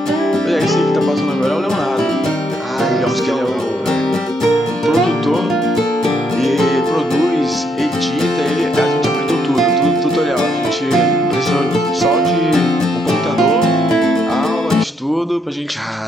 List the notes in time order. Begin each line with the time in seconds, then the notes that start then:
0.06 C3 E3 G3 C4 D4 E4 G4
0.33 G3 C4 D4 G4
0.60 C3 E3 G3 C4 D4 G4 A4
1.01 G3 C4 D4 G4
1.17 G4
1.28 G3 C4 D4 G4
1.42 G3 C4 D4 G4
1.69 C3 E3 G3 C4 D4 G4
1.97 G3 C4 D4 E4 G4
2.09 G3 C4 D4 G4
2.24 D#3 G3 C4 D#4 G4 A#4
2.50 G3 C4 G4 A#4
2.78 D#3 G3 C4 F4 G4 A#4
3.06 G4
3.18 C4 G4 A#4
3.45 C4 G4 A#4
3.59 G3 C4 G4 A#4
3.86 D#3 G3 C4 G4 A#4
4.13 G3 C4 G4 A#4
4.26 C4 G4 A#4
4.40 A#2 D3 F3 A#3 D4 A#4
4.66 F3 A#3 D4 A#4
4.83 A#4
4.94 A#2 D3 F3 A#3 D4 G4 A#4
5.34 F3 A#3 D4 A#4
5.50 F4
5.62 F3 A#3 D4 A#4
5.75 F3 A#3 D4 A4 A#4
6.03 A#2 D3 F3 A#3 D4 G4 A#4
6.30 F3 A#3 D4 A#4
6.43 F3 A#3 D4 A#4
6.58 F3 C4 F4 A4
6.84 F3 C4 F4 A4
7.10 F3 C4 F4 A4
7.52 C4 F4 A4
7.78 C4 F4 A4
7.92 F3 C4 F4 A4
8.19 F3 C4 F4 A4
8.46 F3 C4 F4 A4
8.59 C4 F4 A4
8.73 D3 F3 C4 F4 A4
9.04 G4
9.14 C4 F4 A4
9.28 D3 F3 C4 F4 A4
9.55 F3 C4 F4 A4
9.68 C4 F4 A4
9.82 F3 C4 F4 A4
9.95 C4 F4 A4
10.09 F3 C4 F4 A4
10.37 D3 F3 C4 F4 A4
10.63 F3 C4 E4 F4 A4
10.91 D3 F3 C4 F4 A4
11.31 C4 F4 G4 A4
11.45 D3 F3 C4 F4 A4
11.71 F3 C4 F4 A4
11.85 C4 F4 A4
11.98 F3 C4 F4 A4
12.11 C4 F4 A4
12.25 F3 C4 F4 A4
12.52 D3 F3 C4 F4 A4
12.80 F3 C4 F4 A4
13.07 A2 E3 A3 C4 E4 G4 A4
13.38 F4
13.48 A3 C4 E4 A4
13.61 A2 E3 A3 C4 E4 A4
13.89 A3 C4 E4 A4
14.02 A3 C4 E4 A4
14.15 A3 C4 E4 A4
14.30 A3 C4 E4 A4
14.43 A3 C4 E4 A4
14.70 A2 E3 A3 C4 E4 A4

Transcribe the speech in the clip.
Pois é, esse aí que tá passando agora é o Leonardo, Ah, Digamos esse que ele é o- Leonardo. o produtor. E produz, edita, ele, a gente aprendeu tudo, tudo tutorial. A gente precisou só de um computador, aula, estudo, pra gente Cara.